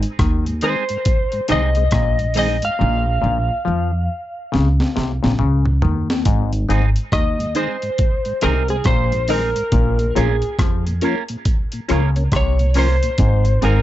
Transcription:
0.03 closed hi-hat
0.19 upright bass D#2, clav D#3, kick, cross-stick, closed hi-hat
0.46 tonewheel organ G#2, closed hi-hat
0.61 tonewheel organ D#3 G#3 C4, clean electric guitar G#3 C4 D#4 G#4, synth stab D#4 G#4 C5 D#5, lead electric guitar C5, closed hi-hat
0.89 tonewheel organ G#2, closed hi-hat
1.05 kick, closed hi-hat
1.32 tonewheel organ G#2, closed hi-hat
1.48 upright bass C2, clav C3, tonewheel organ D#3 G#3 C4, clean electric guitar G#3 C4 D#4 G#4, synth stab D#4 G#4 C5 D#5, lead electric guitar D#5, cross-stick, closed hi-hat
1.75 tonewheel organ G#3 C4, synth stab C5 D#5, closed hi-hat
1.91 upright bass A#1, clav A#2, kick, cross-stick, closed hi-hat
2.19 tonewheel organ G#2, closed hi-hat
2.34 tonewheel organ D#3 G#3 C4, clean electric guitar G#3 C4 D#4 G#4, synth stab D#4 G#4 C5 D#5, open hi-hat
2.39 lead electric guitar D#5
2.62 tonewheel organ G#2, lead electric guitar F5, closed hi-hat
2.79 upright bass A#1, clav A#2
3.22 upright bass A#1, clav A#2
3.65 upright bass F2, clav F3
4.52 upright bass C#2, clav C#3, snare
4.80 snare
4.96 upright bass C2, clav C3, snare
5.23 upright bass A#1, clav A#2, snare
5.39 upright bass C#2, clav C#3, mid tom
5.66 mid tom
5.82 upright bass D#2, clav D#3, floor tom
6.10 snare
6.25 upright bass G#1, clav G#2, kick, closed hi-hat
6.53 tonewheel organ G#2, closed hi-hat
6.69 upright bass G#1, clav G#2, tonewheel organ D#3 G#3 C4, clean electric guitar G#3 C4 D#4 G#4, synth stab D#4 G#4 C5 D#5, closed hi-hat
6.96 closed hi-hat
7.12 upright bass D#2, clav D#3, lead electric guitar D#5, kick, cross-stick, closed hi-hat
7.39 tonewheel organ G#2, closed hi-hat
7.55 tonewheel organ D#3 G#3 C4, clean electric guitar G#3 C4 D#4 G#4, synth stab D#4 G#4 C5 D#5, lead electric guitar C5, closed hi-hat
7.82 tonewheel organ G#2, closed hi-hat
7.98 kick, closed hi-hat
8.25 tonewheel organ G#2, closed hi-hat
8.41 upright bass C2, clav C3, tonewheel organ D#3 G#3 C4, clean electric guitar G#3 C4 D#4 G#4, synth stab D#4 G#4 C5 D#5, lead electric guitar A#4, cross-stick, closed hi-hat
8.68 tonewheel organ G#3 C4, lead electric guitar G#4, synth stab C5 D#5, closed hi-hat
8.84 upright bass A#1, clav A#2, lead electric guitar C5, kick, cross-stick, closed hi-hat
9.12 tonewheel organ G#2, closed hi-hat
9.28 tonewheel organ D#3 G#3 C4, clean electric guitar G#3 C4 D#4 G#4, synth stab D#4 G#4 C5 D#5, lead electric guitar A#4, open hi-hat
9.56 tonewheel organ G#2, closed hi-hat
9.72 upright bass A#1, clav A#2, kick, closed hi-hat
9.99 tonewheel organ A#2, closed hi-hat
10.15 upright bass A#1, clav A#2, tonewheel organ F3 A#3 C#4, clean electric guitar A#3 C#4 F4 A#4, synth stab C#4 F4 A#4 C#5, lead electric guitar G#4, closed hi-hat
10.42 closed hi-hat
10.59 upright bass F2, clav F3, kick, cross-stick, closed hi-hat
10.87 tonewheel organ A#2, closed hi-hat
11.01 tonewheel organ F3 A#3 C#4, clean electric guitar A#3 C#4 F4 A#4, synth stab C#4 F4 A#4 C#5, closed hi-hat
11.28 tonewheel organ A#2, closed hi-hat
11.45 kick, closed hi-hat
11.72 tonewheel organ A#2, closed hi-hat
11.88 upright bass C#2, clav C#3, tonewheel organ F3 A#3 C#4, clean electric guitar A#3 C#4 F4 A#4, synth stab C#4 F4 A#4 C#5, cross-stick, closed hi-hat
12.16 tonewheel organ A#3 C#4, synth stab A#4 C#5, muted clean electric guitar stroke, closed hi-hat
12.32 upright bass C2, clav C3, kick, cross-stick, closed hi-hat
12.36 lead electric guitar C#5
12.59 tonewheel organ A#2, closed hi-hat
12.74 tonewheel organ F3 A#3 C#4, clean electric guitar A#3 C#4 F4 A#4, synth stab C#4 F4 A#4 C#5, open hi-hat
12.79 lead electric guitar C5
13.03 tonewheel organ A#2, closed hi-hat
13.18 upright bass G#1, clav G#2, kick, closed hi-hat
13.45 tonewheel organ G#2, closed hi-hat
13.62 upright bass G#1, clav G#2, tonewheel organ D#3 G#3 C4, clean electric guitar G#3 C4 D#4 G#4, synth stab C4 D#4 G#4 C5, lead electric guitar A#4, closed hi-hat

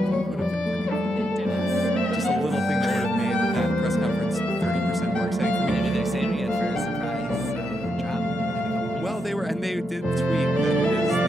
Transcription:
Already playing: grand piano E2 G3 G4, cello G3, viola G4, violin B4
0.00 grand piano F#3
0.12 grand piano G3, violin C#5
0.26 grand piano C#5
0.38 grand piano F2, violin D5
0.52 grand piano D4
0.66 grand piano A3
0.79 grand piano G3
0.91 cello A3, grand piano A3, viola D4, violin A4
1.05 grand piano G3
1.18 grand piano A3
1.32 grand piano A4
1.44 grand piano F#2, cello A3, viola C4, violin D5
1.59 grand piano D4
1.72 grand piano C4
1.84 grand piano A#3
1.96 grand piano C4, violin E5
2.11 grand piano A#3
2.23 grand piano C4, violin F#5
2.38 grand piano A4
2.50 grand piano G2, cello G3, viola A#3, violin G5
2.63 grand piano D4
2.76 grand piano A#3
2.89 grand piano A3
3.03 grand piano A#3, violin A5
3.15 grand piano A3
3.29 grand piano A#3, violin G5
3.42 grand piano G4
3.56 grand piano E2, violin C5
3.70 grand piano C4
3.83 grand piano A#3
3.96 grand piano A3
4.09 grand piano A#3, violin D5
4.22 grand piano A3
4.35 grand piano A#3, violin E5
4.48 grand piano G4
4.62 grand piano F2, cello F3, viola A3, violin F5
4.75 grand piano C4
4.88 grand piano A3
5.02 grand piano G3
5.15 grand piano A3, violin G5
5.29 grand piano G3
5.41 grand piano A3, violin F5
5.54 grand piano F4
5.68 grand piano D2, violin D5
5.80 grand piano D4
5.94 grand piano A3
6.08 grand piano G3
6.21 grand piano A3, violin E5
6.34 grand piano G3
6.47 grand piano A3, violin F5
6.61 grand piano F4
6.75 grand piano A#1, cello D3, viola A#3, violin G5
6.88 grand piano D4
7.03 grand piano A#3, violin F5
7.16 grand piano A3
7.29 grand piano C2, cello C3, violin D5
7.43 grand piano C4
7.56 grand piano A#3, violin E5
7.71 grand piano A3
7.83 grand piano F2, viola A3, violin F5
7.98 grand piano C4
8.12 grand piano A3
8.25 grand piano G3
8.40 grand piano A3
8.53 grand piano G3
8.67 grand piano A3
8.81 grand piano F4
8.94 grand piano C3
9.08 grand piano C4
9.22 grand piano A3
9.35 grand piano G3
9.49 grand piano A3
9.62 grand piano G3
9.77 grand piano A3
9.90 grand piano F4
10.03 grand piano F2, cello C3, viola A4, violin C5
10.18 grand piano C4
10.32 grand piano A3
10.45 grand piano G3
10.57 cello D3, grand piano A3, violin D5
10.71 grand piano G3
10.83 cello E3, grand piano A3, violin E5
10.98 grand piano F4
11.09 grand piano C3, cello F3, viola D5, violin F5
11.25 grand piano C4

